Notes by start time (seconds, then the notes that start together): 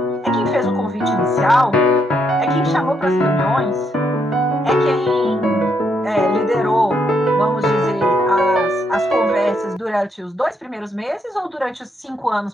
Already playing: B2 B3 F#5
0.26 A#2 C#4 A#5
0.45 B2
0.63 G2 D4
1.00 A#2 E4 F#5
1.18 B2
1.37 C#3 C#5
1.73 B2 D4 D5
2.10 C#3 C#4 E5
2.29 F#5
2.47 D3
2.65 E3
3.02 F#3
3.20 D3 E5
3.39 C#3
3.57 B2
3.94 D3 B3 D5
4.13 A3
4.32 B3 F#5
4.51 C#4
4.69 C#3 F#4 A4
5.06 B2 B4
5.24 A2
5.43 G#2 E4 C#5
5.61 B4
5.80 A2 A4
6.17 B2 D4 G#4
6.35 A4
6.54 C#3 F#4
6.91 D3 B3 G#4
7.09 A4
7.27 B4
7.63 C#3 C#4 A4
7.82 E4
8.01 B2 G#4 B4
8.19 F#4
8.38 C#5
8.56 D5
8.93 E5
9.11 E4 C#5
9.29 B4
9.48 A4